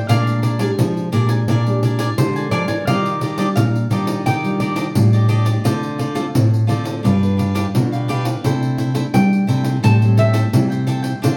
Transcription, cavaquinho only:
0.08 D4 A#4 D5 G#5
0.42 D4 A#4 D5 G#5
0.59 D4 A#4 D5 G#5
1.12 D4 A#4 D5 G#5
1.29 A#4 D5 G#5
1.49 D4 A#4 D5 G#5
1.83 D4 A#4 D5 G#5
1.99 D4 A#4 D5 G#5
2.36 A#4 D5 G#5
2.51 D4 A#4 D5 G#5
2.68 A#4 D5 G#5
2.88 G4 D5 D#5
3.21 D4 G4 D5 D#5
3.38 D4 G4 D5 D#5
3.90 D4 G4 D5 D#5
4.07 G4 D5 D#5
4.26 G4 D5 D#5
4.60 D4 G4 D5 D#5
4.76 D4 G4 D5 D#5
5.13 G4 D5 D#5
5.28 D4 G4 D5 D#5
5.45 G4 D5 D#5
5.64 F4 A4 C5 D5
5.98 F4 A4 C5 D5
6.15 F4 A4 C5 D5
6.67 F4 A4 C5 D5
6.84 A4 C5 D5
7.03 D4 G4 B4 F5
7.37 D4 G4 B4 F5
7.55 D4 G4 B4 F5
7.92 G4 B4 F5
8.08 D4 G4 B4 F5
8.25 G4 B4 F5
8.44 E4 A4 C5 E5
8.78 E4 A4 C5 E5
8.94 E4 A4 C5 E5
9.47 E4 A4 C5 E5
9.64 A4 C5 E5
9.83 A4 C5 E5 G5
10.17 A4 C5 E5 G5
10.33 A4 C5 E5 G5
10.70 C5 E5 G5
10.87 A4 C5 E5 G5
11.02 C5 E5 G5
11.22 D4 A4 C5 F5

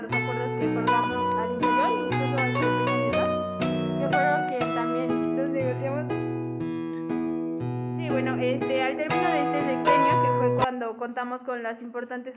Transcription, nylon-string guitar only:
0.09 B2
0.60 F#3 B3 D#4
1.10 F#2
1.59 F#3 B3 D#4
2.10 B2
2.59 F#3 B3 D#4
3.09 F#2
3.59 D#3 F#3 B3
4.10 F#3 B3 D#4
4.60 E3
5.09 B3 E4 G#4
5.60 B2
6.09 B3 E4 G#4
6.60 E3
7.09 B3 E4 G#4
7.60 B2
8.10 B3 E4 G#4
8.61 B3 E4 G#4
9.09 E3
9.60 B3 G#4 E5
10.10 B2
10.59 B3 G#4 E5

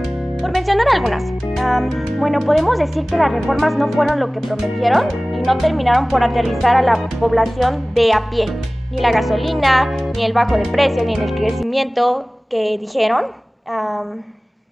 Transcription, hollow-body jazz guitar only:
3.42 F#3 A#3 C4
3.93 F#3 A#3 C4
4.94 F#3 A#3 C4
5.61 F#3 A#3 C4
6.45 F3 B3 D#4
7.11 F3 B3 D#4
8.47 F3 B3 D#4
9.13 F3 B3 D#4
10.49 F#3 A#3 C4
11.15 F#3 A#3 C4

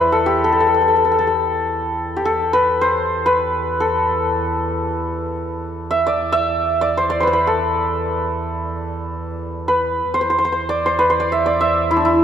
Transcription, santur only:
Already playing: E4 B4 D5 E5
0.12 A4
0.26 G4
0.44 A4
0.52 A4
0.60 A4
0.67 A4
0.74 A4
0.81 A4
0.88 A4
0.96 A4
1.05 A4
1.12 A4
1.19 A4
1.27 A4
2.16 G4
2.25 A4
2.53 B4
2.81 C5
3.26 B4
3.80 A4
5.91 E5
6.07 D5
6.32 E5
6.81 D5
6.97 C5
7.10 D5
7.20 B4 C5
7.27 C5
7.33 B4
7.47 A4
9.68 B4
10.14 C5
10.21 C5
10.30 C5
10.39 C5
10.45 C5
10.52 C5
10.69 D5
10.86 C5
10.99 B4
11.10 C5
11.20 D5
11.32 E5
11.46 D5
11.61 E5
11.91 E4
11.97 D4
12.05 E4

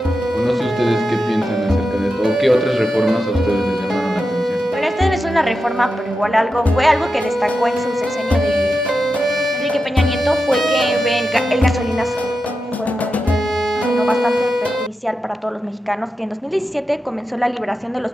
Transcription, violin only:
0.05 B4
0.60 G#4
1.43 G4
1.69 B4
2.23 D5
2.52 D5
3.07 C5
3.34 B4
3.90 G#4
4.18 B4
4.73 G#4
5.01 G#4
5.15 G4
6.68 G#4
7.23 B4
8.06 C5
8.34 D5
8.88 C5
9.15 D5
9.98 D5
10.54 D#5
10.81 D5
11.35 C5
11.63 B4
13.26 G#4
13.82 B4
14.65 C5

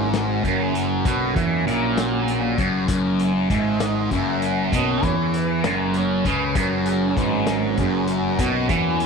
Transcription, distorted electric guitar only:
Already playing: G#2
0.44 F#2
1.06 B2
1.35 E3
1.66 A#2
2.59 F#2
2.88 F#2
3.50 G#2
4.12 F#2
4.72 B2
5.03 E3
5.65 F#2
6.26 C#3
6.56 F#2
7.17 G#2
7.79 F#2
8.39 B2
8.69 E3

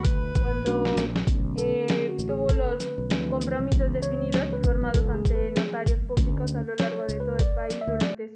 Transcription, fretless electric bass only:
Already playing: D2
0.35 A1
0.66 B1
0.96 A#1
1.27 B1
2.19 A1
2.98 B1
3.10 D2
3.59 C2
3.72 C#2
4.81 B1
4.94 C#2
6.17 D2
7.08 C#2
7.87 D2

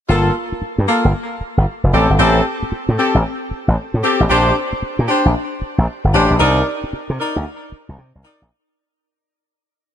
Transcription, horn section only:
0.08 A#3 F4 A4
0.87 A#3 F4 A4
1.92 C4 G4 A4
2.19 C4 G4 A4
2.98 C4 G4 A4
4.03 C4 G4 A4
4.29 D4 G4 C5
5.08 D4 G4 C5
6.13 D4 G4 C5
6.40 D#4 A#4 D5
7.19 D#4 A#4 D5
8.24 D#4 A#4 D5

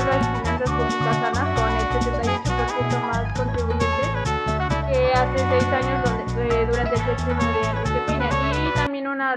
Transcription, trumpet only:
0.00 F#4
0.47 E4
0.69 F#4
1.38 F#4
2.27 G#4
2.49 F#4
2.70 G#4
3.81 C#5
4.15 B4
4.25 A4
4.60 F#4
4.70 E4
4.93 F#4
7.39 C#5
7.73 B4
7.85 A4
8.20 B4
8.31 C#5
8.52 B4

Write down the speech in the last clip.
las finanzas públicas sanas con el 78% más contribuyentes que hace seis años donde, eh, durante el sexenio de Enrique Peña, y también una